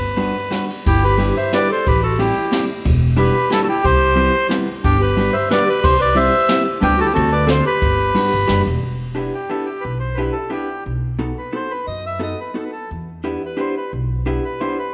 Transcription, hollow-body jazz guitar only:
0.17 G3 B3 D4 F#4
0.51 G3 B3 D4 F#4
1.18 G3 B3 D4 E4 G4
1.53 G3 B3 D4 E4 G4
2.19 G3 A3 C4 E4 G4
2.52 G3 A3 C4 E4 G4
3.17 G3 B3 D4 E4 G4
3.50 G3 B3 D4 E4 G4
4.16 G3 B3 C4 E4 G4
4.49 G3 B3 C4 E4 G4
5.17 G3 B3 D4 F#4 G4
5.50 G3 B3 D4 F#4 G4
6.15 G3 B3 C4 E4 G4
6.49 G3 B3 C4 E4 G4
6.81 G3 B3 D4 G4 B4
7.13 A3 C4 D4 F#4 A4
7.47 A3 C4 D4 F#4 A4
8.15 G3 B3 D4 F#4 G4
8.48 G3 B3 D4 F#4 G4
9.15 B3 D4 E4 G4
9.49 B3 D4 E4 G4
10.18 B3 D4 E4 G4
10.50 B3 D4 E4 G4
11.19 B3 D#4 F#4 A4
11.53 B3 D#4 F#4 A4
12.19 B3 D#4 F#4 A4
12.54 B3 D#4 F#4 A4
13.24 B3 D4 E4 G4
13.57 B3 D4 E4 G4
14.26 B3 D4 E4 G4
14.61 B3 D4 E4 G4

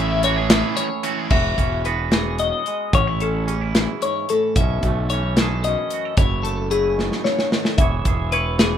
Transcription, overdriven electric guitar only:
Already playing: A3 C#4 E4
0.00 E3
0.25 E3 A3 C#4 E4
0.51 E3 A3 C#4 E4
1.04 E3 A3 C#4 E4

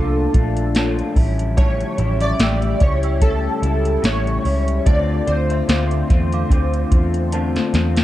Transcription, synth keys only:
Already playing: A4
1.57 C#5
2.21 D5
2.82 C#5
3.22 A4
4.05 C#5
4.86 D5
5.27 C5

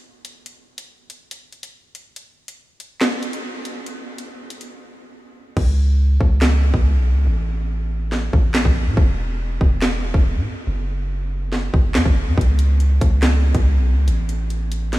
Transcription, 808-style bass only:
5.57 C#2
6.21 C#2
6.74 C#2
6.95 B1
7.11 C#2
7.27 A1
8.33 A1
8.65 A1
8.86 A2
8.97 E1
9.61 E1
10.14 E1
10.35 G#2
10.67 F#1
11.74 F#1
11.95 F#2
12.06 F#1
12.27 F#2
12.38 C#2
13.01 C#2
13.55 C#2
13.76 B1
13.92 C#2
14.08 A1

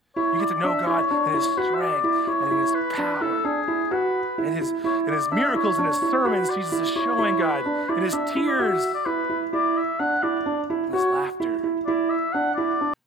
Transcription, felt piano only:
0.16 E4
0.63 D4
0.87 E4
1.11 D4
1.34 E4
1.57 F#4
2.04 E4
2.27 E4
2.51 E4
2.97 D4
3.21 E4
3.45 D4
3.68 E4
3.91 F#4
4.38 E4
4.61 E4
4.84 E4
5.32 D4
5.54 E4
5.78 D4
6.02 E4
6.25 F#4
6.72 E4
6.96 E4
7.19 E4
7.66 D4
7.89 E4
8.13 D4
8.36 E4
8.59 F#4
9.06 E4
9.30 E4
9.53 E4
9.99 D4
10.23 E4
10.46 D4
10.70 E4
10.93 F#4
11.40 E4
11.63 E4
11.88 E4
12.34 D4
12.58 E4
12.81 D4

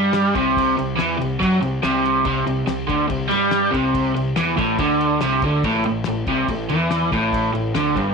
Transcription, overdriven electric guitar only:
Already playing: G3
0.35 C3
0.78 C3
0.96 E3
1.18 C3
1.40 F#3
1.61 C3
1.83 C3
2.26 C3
2.47 C3
2.67 C3
2.88 D3
3.08 C3
3.29 G3
3.71 C3
4.15 C3
4.37 E3
4.57 A2
4.80 D3
5.22 C3
5.45 D3
5.65 A2
5.86 A2
6.08 A2
6.29 C3
6.50 A2
6.70 E3
7.13 A2
7.53 A2
7.75 D3
7.96 G2

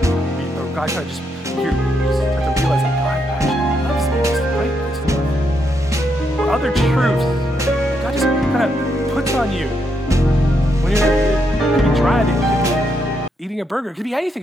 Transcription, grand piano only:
0.01 C3 F3 A#3
0.05 D#4
1.44 G3 C4 F4
1.57 G4
1.78 G#4
2.00 C5
2.20 D#5
2.41 G5
2.64 G#5
2.85 F5
3.05 D#5
3.28 G5
3.41 D3 G3 C4 F4
3.48 G#5
3.70 F5
3.89 D5
4.12 A#4
4.33 C5
4.53 G#4
5.04 D#3 G#3
5.11 C#4 F4
5.98 B4
6.19 D#4
6.38 G#4
6.60 B4
6.75 A#2 F3 A#3
6.80 D#4 A#4
7.02 D#5
7.66 C#4 C#5
8.15 G3 C4 F4
8.21 C4 D#4 G4 C5
8.85 A#4
9.28 G4
9.70 F4
10.07 C3 F3
10.14 D#3 A#3
11.01 D#4 G#4 C5 D#5
11.60 D4 G#4 A#4 D5
11.75 C3 F3
11.81 A#3
11.85 D3
12.42 G5
12.65 F4
12.71 D#5
13.07 G4

